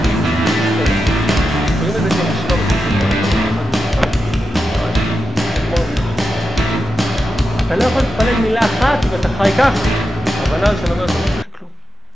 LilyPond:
<<
  \new Staff \with { instrumentName = "Distorted electric guitar" } { \clef bass \time 4/4 \key c \lydian \tempo 4 = 147 <a, e>16 <a, e>16 <e b e'>8 <a e' a'>4 <g d' g'>8 <a, e a>8. <d a d'>8. | <a, e>8 r16 <a, e>8 <a, e>8 r16 <g, d g>8 <a, e a>8 <g, d g>8 <g d' g'>8 | <a, e a>8 r2. r8 | <a, e a>8 r2. r8 |
<a, e a>8 r2. r8 | <a, e a>8 r2. r8 | <a, e a>8 r2. r8 | }
  \new Staff \with { instrumentName = "Overdriven electric guitar" } { \clef bass \time 4/4 \key c \lydian <a, e>16 <a, e>16 <e b e'>8 <a e' a'>4 <g d' g'>8 <a, e a>8. <d a d'>8. | <a, e>8 r16 <a, e>8 <a, e>8 r16 <g, d g>8 <a, e a>8 <g, d g>8 <g d' g'>8 | <a, e a>8 r2. r8 | <a, e a>8 r2. r8 |
<a, e a>8 r2. r8 | <a, e a>8 r2. r8 | <a, e a>8 r2. r8 | }
  \new Staff \with { instrumentName = "Picked electric bass" } { \clef bass \time 4/4 \key c \lydian a,,16 a,,16 e,8 a,4 g,8 a,,8. d,8. | a,,8 r16 a,,8 a,,8 r16 g,,8 a,,8 g,,8 g,8 | a,,8 a,,8 a,,8 a,,8 a,,4 e,,8 a,,8 | a,,4 a,,8 a,,8 a,,8 a,,8 a,,8 a,,8 |
a,,8 a,,8 a,,8 a,,8 a,,4 e,,8 a,,8 | a,,4 a,,8 a,,8 a,,8 a,,8 a,,8 a,,8 | a,,8 a,,8 a,,8 a,,8 a,,4 e,,8 a,,8 | }
  \new DrumStaff \with { instrumentName = "Drums" } \drummode { \time 4/4 <hho bd>8 hho8 <hho sn>8 hho8 <hho bd>8 <hho bd>8 <hho sn>16 bd16 hho8 | <hho bd>8 hho8 <hho sn>8 hho8 <hho bd>8 <hho bd>8 bd16 bd16 bd16 sn16 | <hho bd>4 <hho sn>8 bd8 <hho bd>8 bd8 <hho sn>8 <bd sn>8 | <hho bd>4 <hho sn>8 bd8 <hho bd>8 bd8 <hho sn>8 sn8 |
<hho bd>4 <hho sn>8 bd8 <hho bd>8 bd8 <hho sn>8 bd8 | <hho bd>4 <hho sn>8 bd8 <hho bd>8 bd8 <hho sn>8 bd16 sn16 | <hho bd>4 <hho sn>8 bd8 <hho bd>8 bd8 <hho sn>8 <bd sn>8 | }
>>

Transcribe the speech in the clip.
איך אני אספיק? חלישות הדת. מכירים את זה? יש גם רשימה בכיס של כל הקרובים משפחה שיושבים להתפלל. אוי, נגמור עם זה עכשיו. אתה לא יכול להתפלל מילה אחת אם אתה חי ככה. ההבנה הראשונה אומרת, אני לא צריך כלום.